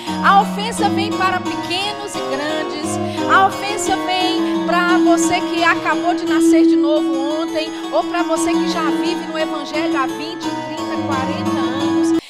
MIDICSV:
0, 0, Header, 1, 2, 480
1, 0, Start_track
1, 0, Tempo, 689655
1, 55, Time_signature, 3, 2, 24, 8
1, 8484, End_track
2, 0, Start_track
2, 0, Title_t, "Harpsichord"
2, 0, Program_c, 0, 6
2, 47, Note_on_c, 0, 80, 75
2, 48, Note_on_c, 0, 42, 64
2, 49, Note_on_c, 0, 63, 65
2, 168, Note_off_c, 0, 80, 0
2, 171, Note_on_c, 0, 78, 75
2, 287, Note_on_c, 0, 76, 64
2, 290, Note_off_c, 0, 78, 0
2, 439, Note_off_c, 0, 76, 0
2, 518, Note_off_c, 0, 42, 0
2, 519, Note_off_c, 0, 63, 0
2, 535, Note_on_c, 0, 44, 65
2, 537, Note_on_c, 0, 64, 63
2, 538, Note_on_c, 0, 75, 69
2, 684, Note_off_c, 0, 44, 0
2, 685, Note_off_c, 0, 64, 0
2, 686, Note_off_c, 0, 75, 0
2, 776, Note_on_c, 0, 46, 65
2, 777, Note_on_c, 0, 66, 63
2, 777, Note_on_c, 0, 73, 70
2, 925, Note_off_c, 0, 46, 0
2, 925, Note_off_c, 0, 66, 0
2, 925, Note_off_c, 0, 73, 0
2, 1013, Note_on_c, 0, 47, 68
2, 1013, Note_on_c, 0, 63, 65
2, 1014, Note_on_c, 0, 71, 77
2, 1131, Note_off_c, 0, 71, 0
2, 1136, Note_on_c, 0, 75, 75
2, 1163, Note_off_c, 0, 47, 0
2, 1252, Note_off_c, 0, 75, 0
2, 1256, Note_on_c, 0, 77, 78
2, 1257, Note_on_c, 0, 49, 65
2, 1404, Note_off_c, 0, 77, 0
2, 1406, Note_off_c, 0, 49, 0
2, 1480, Note_off_c, 0, 63, 0
2, 1492, Note_on_c, 0, 48, 73
2, 1492, Note_on_c, 0, 66, 87
2, 1495, Note_on_c, 0, 75, 74
2, 1610, Note_off_c, 0, 66, 0
2, 1615, Note_on_c, 0, 68, 83
2, 1642, Note_off_c, 0, 48, 0
2, 1731, Note_off_c, 0, 68, 0
2, 1733, Note_on_c, 0, 66, 80
2, 1735, Note_on_c, 0, 46, 67
2, 1882, Note_off_c, 0, 66, 0
2, 1884, Note_off_c, 0, 46, 0
2, 1971, Note_on_c, 0, 44, 76
2, 1972, Note_on_c, 0, 65, 84
2, 2120, Note_off_c, 0, 44, 0
2, 2121, Note_off_c, 0, 65, 0
2, 2209, Note_on_c, 0, 63, 82
2, 2211, Note_on_c, 0, 48, 80
2, 2358, Note_off_c, 0, 63, 0
2, 2359, Note_off_c, 0, 48, 0
2, 2423, Note_off_c, 0, 75, 0
2, 2448, Note_on_c, 0, 49, 83
2, 2449, Note_on_c, 0, 61, 93
2, 2450, Note_on_c, 0, 73, 82
2, 2566, Note_off_c, 0, 61, 0
2, 2568, Note_on_c, 0, 65, 88
2, 2596, Note_off_c, 0, 49, 0
2, 2598, Note_off_c, 0, 73, 0
2, 2685, Note_off_c, 0, 65, 0
2, 2686, Note_on_c, 0, 66, 88
2, 2687, Note_on_c, 0, 51, 81
2, 2689, Note_on_c, 0, 71, 76
2, 2835, Note_off_c, 0, 51, 0
2, 2835, Note_off_c, 0, 66, 0
2, 2836, Note_off_c, 0, 71, 0
2, 2925, Note_on_c, 0, 69, 75
2, 2926, Note_on_c, 0, 49, 90
2, 2927, Note_on_c, 0, 64, 80
2, 3042, Note_off_c, 0, 49, 0
2, 3046, Note_on_c, 0, 56, 95
2, 3161, Note_off_c, 0, 56, 0
2, 3162, Note_on_c, 0, 54, 81
2, 3310, Note_off_c, 0, 54, 0
2, 3388, Note_off_c, 0, 69, 0
2, 3389, Note_off_c, 0, 64, 0
2, 3399, Note_on_c, 0, 52, 95
2, 3399, Note_on_c, 0, 59, 77
2, 3402, Note_on_c, 0, 68, 77
2, 3517, Note_off_c, 0, 59, 0
2, 3523, Note_on_c, 0, 61, 72
2, 3548, Note_off_c, 0, 52, 0
2, 3637, Note_on_c, 0, 49, 77
2, 3637, Note_on_c, 0, 63, 68
2, 3639, Note_off_c, 0, 61, 0
2, 3755, Note_off_c, 0, 63, 0
2, 3761, Note_on_c, 0, 64, 66
2, 3787, Note_off_c, 0, 49, 0
2, 3867, Note_off_c, 0, 68, 0
2, 3876, Note_on_c, 0, 47, 84
2, 3877, Note_on_c, 0, 75, 72
2, 3878, Note_off_c, 0, 64, 0
2, 3879, Note_on_c, 0, 66, 78
2, 3996, Note_off_c, 0, 47, 0
2, 4001, Note_on_c, 0, 51, 75
2, 4029, Note_off_c, 0, 66, 0
2, 4118, Note_off_c, 0, 51, 0
2, 4118, Note_on_c, 0, 68, 63
2, 4123, Note_on_c, 0, 52, 73
2, 4269, Note_off_c, 0, 68, 0
2, 4272, Note_off_c, 0, 52, 0
2, 4347, Note_off_c, 0, 75, 0
2, 4363, Note_on_c, 0, 52, 69
2, 4363, Note_on_c, 0, 64, 61
2, 4364, Note_on_c, 0, 76, 64
2, 4833, Note_off_c, 0, 64, 0
2, 4846, Note_on_c, 0, 66, 64
2, 4964, Note_off_c, 0, 66, 0
2, 4965, Note_on_c, 0, 68, 58
2, 5082, Note_on_c, 0, 71, 63
2, 5084, Note_off_c, 0, 68, 0
2, 5204, Note_off_c, 0, 71, 0
2, 5207, Note_on_c, 0, 69, 55
2, 5327, Note_off_c, 0, 69, 0
2, 5331, Note_on_c, 0, 68, 66
2, 5450, Note_off_c, 0, 68, 0
2, 5454, Note_on_c, 0, 66, 62
2, 5547, Note_off_c, 0, 52, 0
2, 5548, Note_off_c, 0, 76, 0
2, 5572, Note_off_c, 0, 66, 0
2, 5579, Note_on_c, 0, 64, 60
2, 5695, Note_off_c, 0, 64, 0
2, 5699, Note_on_c, 0, 63, 60
2, 5815, Note_off_c, 0, 63, 0
2, 5818, Note_on_c, 0, 61, 79
2, 5819, Note_on_c, 0, 52, 78
2, 5935, Note_off_c, 0, 52, 0
2, 5939, Note_on_c, 0, 71, 93
2, 5941, Note_on_c, 0, 54, 80
2, 6055, Note_on_c, 0, 52, 70
2, 6056, Note_off_c, 0, 71, 0
2, 6057, Note_off_c, 0, 54, 0
2, 6059, Note_on_c, 0, 69, 79
2, 6174, Note_off_c, 0, 52, 0
2, 6180, Note_on_c, 0, 51, 73
2, 6208, Note_off_c, 0, 69, 0
2, 6285, Note_off_c, 0, 61, 0
2, 6300, Note_on_c, 0, 59, 71
2, 6301, Note_on_c, 0, 68, 85
2, 6450, Note_off_c, 0, 68, 0
2, 6541, Note_on_c, 0, 66, 84
2, 6690, Note_off_c, 0, 66, 0
2, 6762, Note_off_c, 0, 51, 0
2, 6779, Note_on_c, 0, 49, 81
2, 6779, Note_on_c, 0, 64, 91
2, 6895, Note_off_c, 0, 64, 0
2, 6901, Note_on_c, 0, 68, 84
2, 7016, Note_off_c, 0, 68, 0
2, 7021, Note_on_c, 0, 69, 83
2, 7169, Note_off_c, 0, 69, 0
2, 7231, Note_off_c, 0, 59, 0
2, 7243, Note_off_c, 0, 49, 0
2, 7256, Note_on_c, 0, 71, 85
2, 7258, Note_on_c, 0, 47, 78
2, 7258, Note_on_c, 0, 63, 75
2, 7405, Note_off_c, 0, 71, 0
2, 7406, Note_off_c, 0, 47, 0
2, 7499, Note_on_c, 0, 73, 81
2, 7500, Note_on_c, 0, 45, 64
2, 7615, Note_off_c, 0, 45, 0
2, 7619, Note_on_c, 0, 44, 68
2, 7647, Note_off_c, 0, 73, 0
2, 7722, Note_off_c, 0, 63, 0
2, 7734, Note_off_c, 0, 44, 0
2, 7736, Note_on_c, 0, 42, 73
2, 7737, Note_on_c, 0, 63, 76
2, 7738, Note_on_c, 0, 71, 89
2, 7852, Note_off_c, 0, 42, 0
2, 7857, Note_on_c, 0, 44, 72
2, 7884, Note_off_c, 0, 63, 0
2, 7885, Note_off_c, 0, 71, 0
2, 7972, Note_off_c, 0, 44, 0
2, 7973, Note_on_c, 0, 61, 74
2, 7975, Note_on_c, 0, 45, 74
2, 7976, Note_on_c, 0, 69, 85
2, 8091, Note_off_c, 0, 45, 0
2, 8091, Note_on_c, 0, 47, 68
2, 8121, Note_off_c, 0, 61, 0
2, 8123, Note_off_c, 0, 69, 0
2, 8208, Note_off_c, 0, 47, 0
2, 8211, Note_on_c, 0, 59, 81
2, 8211, Note_on_c, 0, 68, 94
2, 8213, Note_on_c, 0, 52, 80
2, 8359, Note_off_c, 0, 59, 0
2, 8450, Note_on_c, 0, 64, 76
2, 8484, Note_off_c, 0, 52, 0
2, 8484, Note_off_c, 0, 64, 0
2, 8484, Note_off_c, 0, 68, 0
2, 8484, End_track
0, 0, End_of_file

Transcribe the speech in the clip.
A ofensa vem para pequenos e grandes, a ofensa vem para você que acabou de nascer de novo ontem, ou para você que já vive no evangelho há 20, 30, 40 anos.